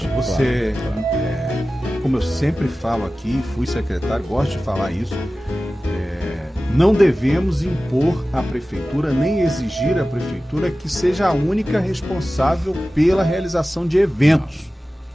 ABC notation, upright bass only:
X:1
M:3/4
L:1/8
Q:"Swing" 1/4=165
K:E
V:1 name="Upright bass" clef=bass
A,,,6 | B,,,6 | E,,6 | C,,6 |
F,,6 | G,,2 E,,2 D,,2 | C,,2 D,,2 C,,2 | B,,,6 |
E,,6 | B,,,6 | A,,,4 B,,,2 | C,,4 =F,,2 |
E,, z4 z |]